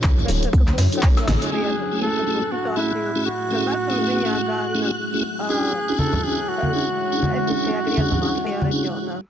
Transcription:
0.00 0.12 D2 medium
0.00 1.48 F#3 medium
0.00 0.26 D4 medium
0.00 1.50 D4 medium
0.00 0.26 E4 medium
0.00 0.26 F#4 medium
0.00 0.26 A4 medium
0.00 0.26 C#5 medium
0.00 1.48 C#5 medium
0.00 kick loud
0.00 snare loud
0.00 clap loud
0.00 high conga medium
0.04 closed hi-hat medium
0.04 shaker soft
0.18 low conga medium
0.18 shaker soft
0.28 0.45 D1 loud
0.28 0.45 D4 medium
0.28 0.45 E4 medium
0.28 0.45 F#4 medium
0.28 0.45 A4 medium
0.28 0.45 C#5 medium
0.28 closed hi-hat medium
0.28 open hi-hat loud
0.28 shaker medium
0.43 closed hi-hat medium
0.43 shaker soft
0.53 0.70 D2 medium
0.53 kick loud
0.53 closed hi-hat medium
0.53 shaker soft
0.67 snare soft
0.67 clap soft
0.67 closed hi-hat medium
0.67 high conga medium
0.67 shaker soft
0.78 0.87 F#2 loud
0.78 snare loud
0.78 closed hi-hat medium
0.78 open hi-hat loud
0.78 shaker medium
0.92 1.01 D4 medium
0.92 1.01 E4 medium
0.92 1.01 F#4 medium
0.92 1.01 A4 medium
0.92 1.01 C#5 loud
0.92 closed hi-hat soft
0.92 closed hi-hat medium
0.92 shaker soft
1.03 1.19 D4 medium
1.03 1.19 E4 medium
1.03 1.19 F#4 medium
1.03 1.19 A4 medium
1.03 1.19 C#5 medium
1.03 kick loud
1.03 clap loud
1.03 closed hi-hat medium
1.03 open hi-hat medium
1.03 shaker soft
1.17 snare medium
1.17 closed hi-hat medium
1.17 high woodblock medium
1.17 shaker soft
1.28 1.36 A1 loud
1.28 snare medium
1.28 open hi-hat loud
1.28 high conga medium
1.28 high woodblock medium
1.28 shaker medium
1.41 1.50 D4 medium
1.41 1.50 E4 medium
1.41 1.50 F#4 medium
1.41 1.50 A4 medium
1.41 1.50 C#5 loud
1.41 closed hi-hat medium
1.41 shaker soft
1.52 1.76 A3 medium
1.52 5.21 A3 medium
1.52 1.76 C#4 medium
1.52 1.76 E4 medium
1.52 1.76 F#4 medium
1.52 8.92 F#4 medium
1.52 1.98 G#4 loud
1.52 1.76 G#4 medium
1.52 5.21 E5 medium
1.52 3.49 G#5 medium
1.52 8.96 F#6 medium
1.52 crash medium
1.92 2.24 A3 medium
1.92 2.24 C#4 medium
1.92 2.24 E4 medium
1.92 2.24 F#4 medium
1.92 2.24 G#4 medium
2.02 2.53 A4 loud
2.27 2.43 A3 medium
2.27 2.43 C#4 medium
2.27 2.43 E4 medium
2.27 2.43 F#4 medium
2.27 2.43 G#4 medium
2.51 2.78 F#4 medium
2.76 2.92 A3 medium
2.76 2.92 C#4 medium
2.76 2.93 E4 medium
2.76 3.25 E4 medium
2.76 2.93 F#4 medium
2.76 2.93 G#4 medium
3.15 3.28 A3 medium
3.15 3.28 C#4 medium
3.15 3.28 E4 medium
3.15 3.28 F#4 medium
3.15 3.28 G#4 medium
3.26 5.20 F#4 medium
3.51 3.74 A3 medium
3.51 3.74 C#4 medium
3.51 3.74 E4 medium
3.51 3.74 F#4 medium
3.51 3.74 G#4 medium
3.51 5.23 G#4 medium
3.90 4.23 A3 medium
3.90 4.23 C#4 medium
3.90 4.23 E4 medium
3.90 4.23 F#4 medium
3.90 4.23 G#4 medium
4.25 4.41 A3 medium
4.25 4.41 C#4 medium
4.25 4.41 E4 medium
4.25 4.41 F#4 medium
4.25 4.41 G#4 medium
4.75 4.91 A3 medium
4.75 4.91 C#4 medium
4.75 4.91 E4 medium
4.75 4.91 F#4 medium
4.75 4.91 G#4 medium
5.14 5.23 A3 medium
5.14 5.23 C#4 medium
5.14 5.23 E4 medium
5.14 5.23 F#4 medium
5.14 5.23 G#4 medium
5.24 8.92 G#3 medium
5.24 8.92 E4 medium
5.24 8.92 C#5 medium
5.24 8.92 E5 medium
5.49 5.73 C#4 medium
5.49 5.73 D4 medium
5.49 5.73 E4 medium
5.49 5.73 F#4 medium
5.49 5.73 G#4 medium
5.49 6.00 G#4 loud
5.88 6.21 C#4 medium
5.88 6.21 D4 medium
5.88 6.21 E4 medium
5.88 6.21 F#4 medium
5.88 6.21 G#4 medium
5.99 6.25 A4 loud
5.99 high conga medium
6.13 low conga medium
6.23 6.40 C#4 medium
6.23 6.40 D4 medium
6.23 6.40 E4 medium
6.23 6.40 F#4 medium
6.23 6.50 G#4 loud
6.23 6.40 G#4 medium
6.48 8.96 F#4 loud
6.63 high conga medium
6.73 6.89 C#4 medium
6.73 6.89 D4 medium
6.73 6.89 E4 medium
6.73 6.89 F#4 medium
6.73 6.89 G#4 medium
7.12 7.25 C#4 medium
7.12 7.25 D4 medium
7.12 7.25 E4 medium
7.12 7.25 F#4 medium
7.12 7.25 G#4 medium
7.22 high conga medium
7.47 7.71 C#4 medium
7.47 7.71 D4 medium
7.47 7.71 E4 medium
7.47 7.71 F#4 medium
7.47 7.71 G#4 medium
7.87 8.19 C#4 medium
7.87 8.19 D4 medium
7.87 8.19 E4 medium
7.87 8.19 F#4 medium
7.87 8.19 G#4 medium
7.97 high conga medium
8.12 low conga medium
8.22 8.38 C#4 medium
8.22 8.38 D4 medium
8.22 8.38 E4 medium
8.22 8.38 F#4 medium
8.22 8.38 G#4 medium
8.61 high conga medium
8.71 8.88 C#4 medium
8.71 8.88 D4 medium
8.71 8.88 E4 medium
8.71 8.88 F#4 medium
8.71 8.88 G#4 medium

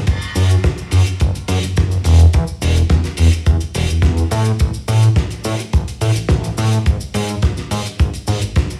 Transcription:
0.07 0.17 F#1 loud
0.07 kick loud
0.07 closed hi-hat medium
0.07 crash medium
0.07 cabasa medium
0.22 cabasa soft
0.35 0.56 F#2 medium
0.35 open hi-hat loud
0.35 cabasa medium
0.49 closed hi-hat medium
0.49 cabasa medium
0.64 0.74 F#1 medium
0.64 kick loud
0.64 snare loud
0.64 closed hi-hat medium
0.64 cabasa medium
0.78 closed hi-hat soft
0.78 cabasa soft
0.91 1.02 F#2 medium
0.91 open hi-hat loud
0.91 cabasa medium
1.07 closed hi-hat medium
1.07 cabasa medium
1.20 1.31 F#1 medium
1.20 kick loud
1.20 closed hi-hat medium
1.20 cabasa medium
1.35 closed hi-hat soft
1.35 cabasa soft
1.48 1.59 F#2 medium
1.48 open hi-hat loud
1.48 cabasa medium
1.63 1.74 F#1 soft
1.63 closed hi-hat medium
1.63 cabasa medium
1.77 1.98 F#1 medium
1.77 kick loud
1.77 snare loud
1.77 closed hi-hat medium
1.77 cabasa medium
1.91 closed hi-hat medium
1.91 cabasa soft
2.04 2.26 E1 loud
2.04 open hi-hat loud
2.04 cabasa medium
2.19 closed hi-hat medium
2.19 cabasa medium
2.33 2.44 E2 loud
2.33 kick loud
2.33 closed hi-hat medium
2.33 cabasa medium
2.47 cabasa soft
2.62 2.82 E1 medium
2.62 open hi-hat loud
2.62 cabasa medium
2.76 closed hi-hat medium
2.76 cabasa soft
2.90 3.00 E2 medium
2.90 kick loud
2.90 snare loud
2.90 closed hi-hat medium
2.90 cabasa medium
3.04 snare soft
3.04 closed hi-hat medium
3.04 cabasa soft
3.17 3.29 E1 medium
3.17 open hi-hat loud
3.17 cabasa medium
3.32 closed hi-hat medium
3.32 cabasa soft
3.46 3.57 E2 medium
3.46 kick loud
3.46 closed hi-hat medium
3.46 cabasa medium
3.61 closed hi-hat soft
3.61 cabasa soft
3.75 3.85 E1 medium
3.75 open hi-hat loud
3.75 cabasa medium
3.89 4.00 E2 soft
3.89 closed hi-hat medium
3.89 cabasa medium
4.02 4.23 E2 medium
4.02 kick loud
4.02 snare loud
4.02 closed hi-hat medium
4.02 cabasa medium
4.17 closed hi-hat medium
4.17 cabasa soft
4.31 4.52 A2 loud
4.31 open hi-hat loud
4.31 cabasa medium
4.45 closed hi-hat medium
4.45 cabasa medium
4.59 4.70 A1 loud
4.59 kick loud
4.59 closed hi-hat medium
4.59 cabasa medium
4.74 cabasa soft
4.88 5.09 A2 medium
4.88 open hi-hat loud
4.88 cabasa loud
5.02 closed hi-hat medium
5.02 cabasa soft
5.16 5.27 A1 medium
5.16 kick loud
5.16 snare loud
5.16 closed hi-hat medium
5.16 cabasa medium
5.31 closed hi-hat medium
5.31 cabasa soft
5.44 5.55 A2 medium
5.44 open hi-hat loud
5.44 cabasa medium
5.59 closed hi-hat medium
5.59 cabasa soft
5.73 5.84 A1 medium
5.73 kick loud
5.73 closed hi-hat medium
5.73 cabasa medium
5.88 closed hi-hat medium
5.88 cabasa soft
6.01 6.12 A2 medium
6.01 open hi-hat loud
6.01 cabasa medium
6.15 6.27 A1 soft
6.15 closed hi-hat medium
6.15 cabasa medium
6.29 6.50 A1 medium
6.29 kick loud
6.29 snare loud
6.29 closed hi-hat medium
6.29 cabasa medium
6.44 closed hi-hat medium
6.44 cabasa soft
6.58 6.78 A2 loud
6.58 open hi-hat loud
6.58 cabasa medium
6.73 closed hi-hat medium
6.73 cabasa soft
6.86 6.97 G#1 loud
6.86 kick loud
6.86 closed hi-hat medium
6.86 cabasa medium
7.01 cabasa soft
7.14 7.35 G#2 medium
7.14 open hi-hat loud
7.14 cabasa medium
7.29 closed hi-hat medium
7.29 cabasa soft
7.42 7.53 G#1 medium
7.42 kick loud
7.42 snare loud
7.42 closed hi-hat medium
7.42 cabasa medium
7.57 snare soft
7.57 closed hi-hat soft
7.57 cabasa soft
7.71 7.81 G#2 medium
7.71 open hi-hat loud
7.71 cabasa medium
7.86 closed hi-hat medium
7.86 cabasa medium
8.00 8.10 G#1 medium
8.00 kick loud
8.00 closed hi-hat medium
8.00 cabasa medium
8.14 closed hi-hat soft
8.14 cabasa soft
8.27 8.38 G#2 medium
8.27 open hi-hat loud
8.27 cabasa medium
8.42 8.53 G#1 soft
8.42 closed hi-hat medium
8.42 cabasa medium
8.56 8.66 G#1 medium
8.56 kick loud
8.56 snare loud
8.56 closed hi-hat medium
8.56 cabasa medium
8.70 closed hi-hat soft
8.70 cabasa soft

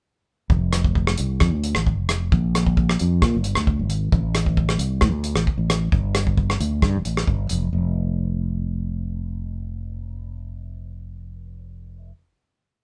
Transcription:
0.50 1.14 F1 medium
0.50 kick medium
0.73 cross-stick medium
0.73 closed hi-hat soft
0.84 kick medium
0.95 kick medium
1.07 cross-stick medium
1.18 1.40 C2 medium
1.18 closed hi-hat soft
1.40 1.53 F2 medium
1.40 kick medium
1.40 cross-stick medium
1.53 1.74 D2 medium
1.64 closed hi-hat soft
1.75 2.00 A1 medium
1.75 cross-stick medium
1.87 kick medium
2.00 2.30 F1 medium
2.09 cross-stick medium
2.09 closed hi-hat medium
2.32 2.96 A#1 medium
2.32 kick medium
2.55 cross-stick medium
2.55 closed hi-hat soft
2.67 kick medium
2.77 kick medium
2.89 cross-stick medium
2.99 3.21 F2 medium
2.99 closed hi-hat soft
3.22 3.36 A#2 medium
3.22 kick medium
3.22 cross-stick medium
3.35 3.55 G1 medium
3.44 closed hi-hat soft
3.55 3.81 D2 medium
3.55 cross-stick medium
3.67 kick medium
3.79 4.10 G#1 medium
3.90 closed hi-hat soft
4.12 4.76 A1 medium
4.12 kick medium
4.35 cross-stick medium
4.35 closed hi-hat soft
4.46 kick medium
4.57 kick medium
4.69 cross-stick medium
4.78 5.00 C2 medium
4.78 closed hi-hat soft
5.01 5.12 A2 medium
5.01 kick medium
5.01 cross-stick medium
5.12 5.34 D2 medium
5.24 closed hi-hat medium
5.35 5.46 A1 medium
5.35 cross-stick medium
5.47 kick medium
5.58 5.89 A1 medium
5.70 cross-stick medium
5.70 closed hi-hat medium
5.92 6.56 G1 medium
5.92 kick medium
6.15 cross-stick medium
6.15 closed hi-hat soft
6.27 kick medium
6.38 kick medium
6.50 cross-stick medium
6.60 6.81 D2 medium
6.60 closed hi-hat soft
6.82 6.97 G2 medium
6.82 kick medium
6.82 cross-stick medium
6.95 7.05 E1 medium
7.05 7.26 A1 medium
7.05 closed hi-hat soft
7.17 cross-stick medium
7.27 7.48 G1 medium
7.27 kick medium
7.49 7.71 F1 medium
7.49 closed hi-hat soft
7.73 12.11 F1 medium

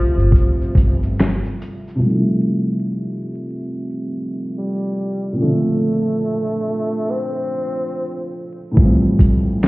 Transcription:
0.00 1.94 C3 medium
0.00 1.14 F3 loud
0.00 1.96 F3 medium
0.00 1.97 G3 medium
0.00 1.99 A3 medium
0.00 2.01 E4 medium
0.18 0.32 G1 medium
0.18 shaker soft
0.32 kick medium
0.32 shaker medium
0.61 shaker soft
0.75 1.40 G1 medium
0.75 kick medium
0.75 closed hi-hat medium
0.75 shaker soft
1.03 shaker medium
1.19 finger snap medium
1.19 snare loud
1.19 shaker medium
1.45 shaker soft
1.62 closed hi-hat medium
1.62 shaker soft
1.88 shaker soft
1.96 5.32 C3 medium
1.96 5.34 F3 medium
2.02 5.36 G3 medium
2.02 5.37 A3 medium
2.08 2.13 D#4 medium
2.15 5.42 E4 medium
4.58 5.37 G3 medium
5.33 8.70 A#2 medium
5.33 5.46 C#3 soft
5.39 8.75 D3 medium
5.39 8.73 F3 medium
5.39 8.75 A3 medium
5.39 7.12 A3 medium
5.45 8.76 C4 medium
7.10 8.36 C4 loud
8.71 9.68 A2 medium
8.71 9.68 E3 medium
8.77 9.68 F3 medium
8.77 kick loud
8.81 9.68 G3 medium
8.81 9.68 C4 medium
9.19 kick medium
9.19 closed hi-hat medium
9.63 finger snap medium
9.63 snare loud

